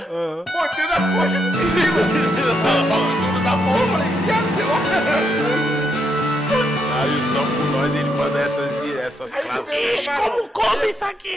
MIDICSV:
0, 0, Header, 1, 3, 480
1, 0, Start_track
1, 0, Key_signature, 2, "major"
1, 0, Tempo, 552486
1, 851, Time_signature, 4, 2, 24, 8
1, 9605, End_track
2, 0, Start_track
2, 0, Title_t, "Lead electric guitar"
2, 0, Program_c, 0, 29
2, 408, Note_on_c, 0, 78, 90
2, 631, Note_off_c, 0, 78, 0
2, 635, Note_on_c, 0, 79, 93
2, 870, Note_off_c, 0, 79, 0
2, 875, Note_on_c, 0, 78, 112
2, 1337, Note_off_c, 0, 78, 0
2, 1341, Note_on_c, 0, 76, 92
2, 1582, Note_off_c, 0, 76, 0
2, 1591, Note_on_c, 0, 78, 93
2, 1820, Note_off_c, 0, 78, 0
2, 1824, Note_on_c, 0, 76, 90
2, 2183, Note_on_c, 0, 73, 83
2, 2186, Note_off_c, 0, 76, 0
2, 2545, Note_off_c, 0, 73, 0
2, 2549, Note_on_c, 0, 71, 76
2, 2779, Note_on_c, 0, 69, 87
2, 2784, Note_off_c, 0, 71, 0
2, 3457, Note_off_c, 0, 69, 0
2, 4214, Note_on_c, 0, 78, 95
2, 4456, Note_off_c, 0, 78, 0
2, 4461, Note_on_c, 0, 79, 89
2, 4676, Note_off_c, 0, 79, 0
2, 4696, Note_on_c, 0, 78, 107
2, 5169, Note_off_c, 0, 78, 0
2, 5173, Note_on_c, 0, 76, 87
2, 5645, Note_on_c, 0, 74, 73
2, 5663, Note_off_c, 0, 76, 0
2, 8015, Note_off_c, 0, 74, 0
2, 9605, End_track
3, 0, Start_track
3, 0, Title_t, "Overdriven electric guitar"
3, 0, Program_c, 1, 29
3, 855, Note_on_c, 1, 42, 63
3, 1336, Note_on_c, 1, 57, 74
3, 1576, Note_on_c, 1, 52, 66
3, 1803, Note_off_c, 1, 57, 0
3, 1807, Note_on_c, 1, 57, 69
3, 2047, Note_on_c, 1, 66, 74
3, 2051, Note_off_c, 1, 42, 0
3, 2293, Note_on_c, 1, 61, 69
3, 2529, Note_off_c, 1, 57, 0
3, 2532, Note_on_c, 1, 57, 61
3, 2765, Note_on_c, 1, 42, 67
3, 2770, Note_off_c, 1, 52, 0
3, 3243, Note_off_c, 1, 57, 0
3, 3247, Note_on_c, 1, 57, 69
3, 3488, Note_off_c, 1, 61, 0
3, 3488, Note_on_c, 1, 52, 69
3, 3515, Note_off_c, 1, 66, 0
3, 3725, Note_off_c, 1, 57, 0
3, 3728, Note_on_c, 1, 57, 69
3, 3962, Note_on_c, 1, 66, 72
3, 3964, Note_off_c, 1, 42, 0
3, 4206, Note_on_c, 1, 61, 73
3, 4433, Note_off_c, 1, 57, 0
3, 4436, Note_on_c, 1, 57, 70
3, 4670, Note_off_c, 1, 52, 0
3, 4673, Note_on_c, 1, 50, 67
3, 4685, Note_off_c, 1, 61, 0
3, 5145, Note_off_c, 1, 57, 0
3, 5149, Note_on_c, 1, 57, 72
3, 5390, Note_off_c, 1, 50, 0
3, 5394, Note_on_c, 1, 50, 76
3, 5633, Note_off_c, 1, 57, 0
3, 5637, Note_on_c, 1, 57, 73
3, 5867, Note_off_c, 1, 66, 0
3, 5870, Note_on_c, 1, 66, 75
3, 6107, Note_on_c, 1, 59, 80
3, 6346, Note_off_c, 1, 57, 0
3, 6356, Note_on_c, 1, 57, 74
3, 6602, Note_off_c, 1, 50, 0
3, 6605, Note_on_c, 1, 50, 68
3, 7073, Note_off_c, 1, 57, 0
3, 7079, Note_off_c, 1, 66, 0
3, 7084, Note_on_c, 1, 57, 70
3, 7313, Note_off_c, 1, 50, 0
3, 7318, Note_off_c, 1, 59, 0
3, 7323, Note_on_c, 1, 50, 74
3, 7553, Note_off_c, 1, 57, 0
3, 7564, Note_on_c, 1, 57, 77
3, 7801, Note_on_c, 1, 66, 69
3, 8052, Note_on_c, 1, 59, 70
3, 8275, Note_off_c, 1, 57, 0
3, 8286, Note_on_c, 1, 57, 61
3, 8527, Note_off_c, 1, 66, 0
3, 8529, Note_off_c, 1, 57, 0
3, 8530, Note_off_c, 1, 50, 0
3, 8533, Note_off_c, 1, 59, 0
3, 9605, End_track
0, 0, End_of_file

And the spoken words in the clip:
mordendo a coxa de siri, mano. Aí o bagulho duro da porra, eu falei, viado, é uma concha. Aí o Sal com nós, ele manda essas, essas Aí classes. veio o camarão. come isso aqui?